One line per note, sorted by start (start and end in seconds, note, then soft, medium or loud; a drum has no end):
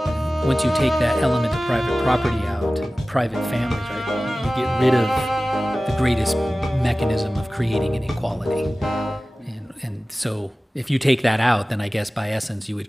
0.06 0.57 D#2 loud
0.06 1.55 D#4 loud
0.06 kick loud
0.06 closed hi-hat medium
0.27 0.34 D#2 medium
0.27 0.34 A#2 medium
0.42 0.53 G3 medium
0.42 0.63 G3 loud
0.42 0.53 A#3 medium
0.42 0.64 A#3 loud
0.42 0.53 D#4 medium
0.42 0.64 D#4 loud
0.42 0.60 G4 medium
0.42 0.60 A#4 medium
0.42 0.61 D#5 loud
0.42 closed hi-hat medium
0.63 0.71 D#2 medium
0.63 0.77 F2 medium
0.63 0.71 A#2 medium
0.63 closed hi-hat medium
0.78 1.30 D#2 medium
0.78 kick loud
0.78 cross-stick loud
0.78 closed hi-hat medium
0.99 1.07 D#2 medium
0.99 1.07 A#2 medium
0.99 closed hi-hat soft
1.15 1.25 G3 medium
1.15 1.36 G3 medium
1.15 1.25 A#3 medium
1.15 1.36 A#3 medium
1.15 1.26 D#4 medium
1.15 1.37 D#4 loud
1.15 1.33 G4 medium
1.15 1.33 A#4 medium
1.15 1.34 D#5 loud
1.15 closed hi-hat medium
1.36 1.44 D#2 medium
1.36 1.44 A#2 medium
1.36 closed hi-hat medium
1.51 2.62 F4 loud
1.51 kick loud
1.51 closed hi-hat loud
1.73 1.87 C2 medium
1.73 1.80 D#2 medium
1.73 1.81 A#2 medium
1.73 closed hi-hat medium
1.88 2.21 C#2 medium
1.88 2.09 G3 medium
1.88 1.98 G3 medium
1.88 1.98 A#3 medium
1.88 2.09 A#3 medium
1.88 1.99 D#4 medium
1.88 2.10 D#4 medium
1.88 2.06 G4 loud
1.88 2.06 A#4 medium
1.88 2.07 D#5 loud
1.88 closed hi-hat medium
2.09 2.17 D#2 medium
2.09 2.17 A#2 medium
2.25 2.76 D#2 loud
2.25 kick loud
2.25 cross-stick loud
2.25 closed hi-hat medium
2.45 2.54 D#2 medium
2.45 2.54 A#2 medium
2.45 closed hi-hat medium
2.61 2.82 G3 loud
2.61 2.72 G3 medium
2.61 2.82 A#3 loud
2.61 2.72 A#3 medium
2.61 2.83 D#4 loud
2.61 2.72 D#4 medium
2.61 2.79 G4 loud
2.61 2.79 A#4 medium
2.61 2.80 D#5 loud
2.61 closed hi-hat medium
2.82 2.90 D#2 medium
2.82 2.90 A#2 medium
2.82 cross-stick medium
2.98 3.49 G#1 loud
2.98 kick loud
2.98 closed hi-hat loud
3.19 3.27 G#2 medium
3.19 3.27 D#3 medium
3.34 3.55 G#3 medium
3.34 3.45 G#3 medium
3.34 4.46 A#3 loud
3.34 3.55 C4 medium
3.34 3.45 C4 medium
3.34 3.45 D#4 medium
3.34 3.56 D#4 medium
3.34 3.52 G#4 medium
3.34 3.53 C5 medium
3.34 3.53 D#5 medium
3.34 closed hi-hat medium
3.55 3.71 A#1 medium
3.55 3.63 G#2 medium
3.55 3.63 D#3 medium
3.55 closed hi-hat medium
3.70 4.22 G#1 loud
3.70 kick loud
3.70 cross-stick loud
3.70 closed hi-hat medium
3.92 3.99 G#2 medium
3.92 3.99 D#3 medium
3.92 3.98 C5 soft
3.92 3.98 D#5 soft
3.92 closed hi-hat soft
4.06 4.28 G#3 medium
4.06 4.18 G#3 medium
4.06 4.28 C4 medium
4.06 4.18 C4 medium
4.06 4.29 D#4 medium
4.06 4.18 D#4 medium
4.06 4.25 G#4 loud
4.06 4.26 C5 medium
4.06 4.26 D#5 loud
4.06 cross-stick medium
4.06 closed hi-hat medium
4.28 4.36 G#2 medium
4.28 4.36 D#3 medium
4.28 closed hi-hat medium
4.43 5.77 C4 loud
4.43 kick loud
4.43 closed hi-hat loud
4.64 4.79 F1 medium
4.64 4.72 G#2 medium
4.64 4.72 D#3 medium
4.64 closed hi-hat medium
4.80 5.13 G1 loud
4.80 4.90 G#3 medium
4.80 5.01 G#3 medium
4.80 4.90 C4 medium
4.80 5.01 C4 medium
4.80 4.91 D#4 medium
4.80 5.02 D#4 loud
4.80 4.98 G#4 loud
4.80 4.99 C5 medium
4.80 4.99 D#5 loud
4.80 closed hi-hat medium
5.01 5.09 G#2 medium
5.01 5.09 D#3 medium
5.17 5.68 G#1 loud
5.17 kick loud
5.17 cross-stick loud
5.17 closed hi-hat medium
5.37 5.45 G#2 medium
5.37 5.45 D#3 medium
5.37 closed hi-hat medium
5.53 5.63 G#3 medium
5.53 5.74 G#3 medium
5.53 5.63 C4 medium
5.53 5.74 C4 medium
5.53 5.63 D#4 medium
5.53 5.75 D#4 loud
5.53 5.71 G#4 loud
5.53 5.72 C5 medium
5.53 5.72 D#5 loud
5.53 closed hi-hat medium
5.73 5.82 G#2 medium
5.73 5.82 D#3 medium
5.73 8.09 G3 medium
5.73 5.88 G#4 medium
5.73 5.88 C5 medium
5.73 5.88 D#5 medium
5.89 6.41 D#2 loud
5.89 kick loud
5.89 closed hi-hat loud
6.10 6.18 D#2 medium
6.10 6.18 A#2 medium
6.26 6.36 G3 medium
6.26 6.47 G3 medium
6.26 6.37 A#3 medium
6.26 6.47 A#3 medium
6.26 6.37 D#4 medium
6.26 6.48 D#4 loud
6.26 6.44 G4 medium
6.26 6.45 A#4 medium
6.26 6.45 D#5 loud
6.26 closed hi-hat medium
6.47 6.55 D#2 medium
6.47 6.63 F2 medium
6.47 6.55 A#2 medium
6.47 closed hi-hat medium
6.62 7.14 D#2 loud
6.62 kick loud
6.62 cross-stick loud
6.62 closed hi-hat medium
6.83 6.91 D#2 medium
6.83 6.91 A#2 medium
6.83 closed hi-hat medium
6.99 7.20 G3 medium
6.99 7.10 G3 medium
6.99 7.10 A#3 medium
6.99 7.20 A#3 medium
6.99 7.10 D#4 medium
6.99 7.21 D#4 medium
6.99 7.17 G4 medium
6.99 7.18 A#4 medium
6.99 7.18 D#5 loud
6.99 closed hi-hat medium
7.20 7.28 D#2 medium
7.20 7.28 A#2 medium
7.20 closed hi-hat medium
7.35 kick loud
7.35 closed hi-hat loud
7.57 7.71 A#1 loud
7.57 7.65 D#2 medium
7.57 7.65 A#2 medium
7.57 closed hi-hat medium
7.72 8.05 C2 medium
7.72 7.93 G3 medium
7.72 7.82 G3 medium
7.72 7.93 A#3 medium
7.72 7.83 A#3 medium
7.72 7.83 D#4 medium
7.72 7.94 D#4 loud
7.72 7.90 G4 loud
7.72 7.91 A#4 medium
7.72 7.91 D#5 loud
7.72 closed hi-hat medium
7.93 8.01 D#2 medium
7.93 8.01 A#2 medium
8.09 8.41 A#1 loud
8.09 kick loud
8.09 cross-stick loud
8.09 closed hi-hat medium
8.29 8.37 D#2 medium
8.29 8.37 A#2 medium
8.29 closed hi-hat medium
8.45 8.78 G1 medium
8.45 8.66 G3 medium
8.45 8.56 G3 medium
8.45 8.56 A#3 medium
8.45 8.66 A#3 medium
8.45 8.56 D#4 medium
8.45 8.67 D#4 medium
8.45 8.63 G4 loud
8.45 8.64 A#4 medium
8.45 8.64 D#5 loud
8.45 open hi-hat medium
8.66 8.74 D#2 medium
8.66 8.74 A#2 medium
8.66 kick medium
8.81 9.16 G#1 loud
8.81 9.05 G#3 medium
8.81 9.10 G#3 medium
8.81 9.10 C4 medium
8.81 9.06 C4 medium
8.81 9.16 C4 medium
8.81 9.10 D#4 loud
8.81 9.06 D#4 medium
8.81 9.10 G#4 medium
8.81 9.10 C5 medium
8.81 9.10 D#5 loud
8.81 kick loud
8.81 crash medium